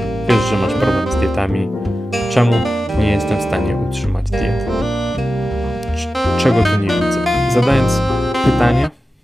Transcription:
Already playing: trombone G3, tenor saxophone A#3
0.02 upright bass A1
0.28 trombone G3, grand piano G3 C4 F4 A#4, tenor saxophone C4
0.39 upright bass A#1
0.64 grand piano A3 D4 G4 C5, trombone A#3
0.68 tenor saxophone D4
0.75 upright bass C2, trombone C4
0.81 tenor saxophone D#4
1.02 trombone G3, tenor saxophone C4
1.11 upright bass D2, grand piano G3 C4 F4 A#4
1.49 upright bass A2, grand piano F#3 B3 E4 A4
1.73 grand piano G3 C4 F4 A#4
1.85 upright bass G2, grand piano G3 C4 F4 A#4
2.12 trombone G3, tenor saxophone A#3
2.21 upright bass A#2
2.46 grand piano G3 C4 F4 A#4, trombone A3
2.52 tenor saxophone C4
2.57 upright bass F2, trombone A#3
2.65 tenor saxophone D4
2.86 trombone D#3, tenor saxophone G3
2.94 upright bass D#2, grand piano A3 D4 G4 C5
3.31 upright bass D2
3.56 grand piano G3 C4 F4 A#4
3.67 upright bass C2
4.04 upright bass G1
4.31 trombone G3, tenor saxophone A#3
4.41 upright bass A1
4.54 upright bass G1
4.66 upright bass D#1, grand piano G3 C4 F4 A#4, trombone A3, tenor saxophone C4
4.79 upright bass A#1, trombone A#3, tenor saxophone D4
5.15 upright bass C2, trombone G3, tenor saxophone A#3
5.51 upright bass D2
5.63 upright bass C2
5.76 upright bass A#1
5.88 upright bass D#2
6.15 tenor saxophone C4
6.24 upright bass F2, grand piano F3 A#3 D#4 G4
6.52 tenor saxophone F4
6.61 upright bass G2, tenor saxophone D#4
6.85 grand piano F3 A#3 D#4 F4, tenor saxophone D4, muted upright bass stroke
6.97 upright bass D#2, tenor saxophone D#4
7.26 tenor saxophone F4
7.34 upright bass C2
7.62 tenor saxophone C4
7.70 upright bass G#1, grand piano F3 A#3 D#4 G4
8.08 upright bass A#1, grand piano C4 F4 G4 G#4
8.31 tenor saxophone C4, muted upright bass stroke
8.44 upright bass C2, grand piano D#3 G#3 D4 F4
8.72 tenor saxophone F4
8.81 upright bass D#2, tenor saxophone D#4

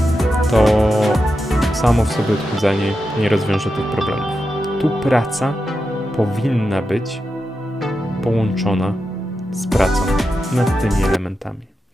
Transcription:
Already playing: sub bass D#2, synth pluck C3 G3 B3 E4, ambient pad C3 B3 E4
0.08 shaker
0.19 sub bass D2, synth pluck D3 A3 B3 F#4, ambient pad D3 A3 F#4, supersaw synth B3 B4, kick, closed hi-hat, shaker
0.32 shaker
0.43 open hi-hat, shaker
0.55 sub bass B1, synth pluck D3 A3 B3 F#4, supersaw synth D4 D5, shaker
0.67 sub bass D2, supersaw synth E4 E5, kick, snare, clap, closed hi-hat, shaker
0.79 shaker
0.91 open hi-hat, shaker
1.03 supersaw synth F#4 F#5, clap, shaker
1.15 sub bass D2, synth pluck D3 A3 B3 F#4, supersaw synth A4 A5, kick, closed hi-hat, shaker
1.27 shaker
1.38 sub bass B1, open hi-hat, shaker
1.50 sub bass B1, synth pluck D3 A3 B3 F#4, supersaw synth E4 E5, shaker
1.62 sub bass D2, kick, snare, clap, closed hi-hat, shaker
1.74 shaker
1.86 sub bass B1, open hi-hat, shaker
1.98 sub bass D2, shaker
2.10 ambient pad E2 D3 G4, synth pluck E3 D4 G4, downlifter
2.58 clean electric guitar A4
3.54 clean electric guitar G4
3.76 synth pluck D2 G3 B3 G4, ambient pad D3 G3 B4 F#5
4.01 clean electric guitar G4
5.67 ambient pad C3 E4, synth pluck E3 C4 B4
7.81 ambient pad D2 A2 F#3, synth pluck D3 B3 A4
9.72 sub bass E1, synth pluck E3 B3 D4 G4, supersaw synth B3 B4, kick, closed hi-hat, crash, shaker
9.84 shaker
9.96 open hi-hat, shaker
10.07 sub bass D1, synth pluck E3 B3 D4 G4, supersaw synth D4 D5, shaker
10.19 sub bass E1, supersaw synth E4 E5, kick, snare, clap, closed hi-hat, shaker
10.31 shaker
10.43 open hi-hat, shaker
10.55 supersaw synth G4 G5, shaker
10.67 synth pluck E3 B3 D4 G4, supersaw synth A4 A5, kick, closed hi-hat, shaker
10.79 shaker
10.91 sub bass E1, open hi-hat, shaker
11.03 synth pluck E3 B3 D4 G4, supersaw synth G4 G5, shaker

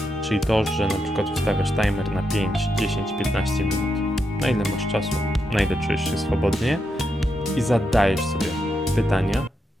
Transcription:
Already playing: fingered electric bass D2, grand piano A#2 A#3 D#4, nylon-string guitar D#4 G4, clean electric guitar G4, analog synth pad A#4 G5 D#6
0.42 fingered electric bass D#2, grand piano A#3, kick, closed hi-hat
0.66 clean electric guitar G#4, closed hi-hat
0.90 grand piano D#3, nylon-string guitar D#4, cross-stick, closed hi-hat
1.36 fingered electric bass G1, grand piano A#3, nylon-string guitar G4, clean electric guitar G4, closed hi-hat
1.83 fingered electric bass G#1, analog synth pad G#3 C6, nylon-string guitar G#3, grand piano G#3, kick, closed hi-hat
2.30 grand piano G#3, nylon-string guitar D#4, closed hi-hat
2.54 fingered electric bass G#1, clean electric guitar F4
2.77 grand piano G#3, nylon-string guitar G4, cross-stick, closed hi-hat
3.24 fingered electric bass C2, grand piano G#3, nylon-string guitar D#4, clean electric guitar D#4, closed hi-hat
3.48 closed hi-hat
3.70 grand piano G#3, nylon-string guitar C4, closed hi-hat
4.18 fingered electric bass G#1, grand piano G#3, nylon-string guitar G4, kick, closed hi-hat
4.42 closed hi-hat
4.65 grand piano G#3, nylon-string guitar D#4, clean electric guitar D#4, cross-stick, closed hi-hat
5.11 fingered electric bass D2, grand piano G#3, nylon-string guitar G4, closed hi-hat
5.35 kick
5.59 fingered electric bass D#2, grand piano G3, analog synth pad G4 D#5 A#5, clean electric guitar G4, kick, closed hi-hat
6.06 grand piano A#3, nylon-string guitar D#4, closed hi-hat
6.29 fingered electric bass D#2
6.53 grand piano D#4, nylon-string guitar G4, snare, closed hi-hat
6.99 fingered electric bass D2, grand piano A#3, nylon-string guitar D#4, clean electric guitar A#4, closed hi-hat
7.23 kick
7.46 nylon-string guitar G3, grand piano D#4, analog synth pad F5, closed hi-hat
7.92 fingered electric bass D#2, grand piano A#3, nylon-string guitar G4, kick, closed hi-hat
8.17 clean electric guitar C5, closed hi-hat
8.40 grand piano D#3, nylon-string guitar D#4, clean electric guitar A#4, snare, closed hi-hat
8.87 fingered electric bass G#1, grand piano A#3, nylon-string guitar G4, closed hi-hat
9.33 fingered electric bass A#1, nylon-string guitar A#2, grand piano A#3, analog synth pad A#4 D5 C6, clean electric guitar C5, kick, closed hi-hat

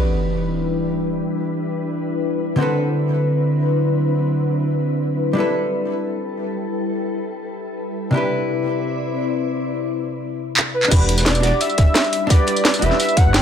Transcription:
Already playing: hollow-body jazz guitar E3 D4 F#4 G4 B4, ambient pad G3 D4 E4 B4, sub drop
2.56 hollow-body jazz guitar D3 C4 F#4, ambient pad F#3 C4
2.61 hollow-body jazz guitar A4 B4
5.33 hollow-body jazz guitar G3 D4 E4, ambient pad G3 A4
5.38 hollow-body jazz guitar A4 B4
8.11 hollow-body jazz guitar C3 D4 E4, ambient pad C4 E4 B4 D5
8.16 hollow-body jazz guitar G4 B4
10.57 clap
10.74 soft synth lead B4
10.83 clap
10.88 detuned saw bass E1, ambient pad G3 D4 E4 B5, hollow-body jazz guitar D4 F#4, kick, closed hi-hat, crash, tambourine
10.93 hollow-body jazz guitar G4 B4
11.09 closed hi-hat
11.18 snare, tambourine
11.25 soft synth lead D5, snare, closed hi-hat, tambourine
11.35 tambourine
11.40 detuned saw bass E1, hollow-body jazz guitar D4 F#4, snare, closed hi-hat
11.45 hollow-body jazz guitar G4 D5
11.60 soft synth lead E5, closed hi-hat, tambourine
11.69 tambourine
11.78 detuned saw bass D1, kick, closed hi-hat
11.94 snare, closed hi-hat, tambourine
12.04 tambourine
12.13 closed hi-hat
12.27 hollow-body jazz guitar D4 F#4, soft synth lead D5, kick, closed hi-hat, tambourine
12.31 hollow-body jazz guitar G4 B4
12.47 closed hi-hat
12.56 tambourine
12.65 snare, closed hi-hat, tambourine
12.74 tambourine
12.79 detuned saw bass E1, hollow-body jazz guitar D4 F#4, soft synth lead E5, closed hi-hat
12.83 hollow-body jazz guitar G4 B4
12.91 snare
13.00 soft synth lead E5, closed hi-hat, tambourine
13.08 tambourine
13.17 soft synth lead F#5, kick, closed hi-hat
13.26 detuned saw bass G1
13.34 soft synth lead G5, snare, closed hi-hat, open hi-hat, tambourine

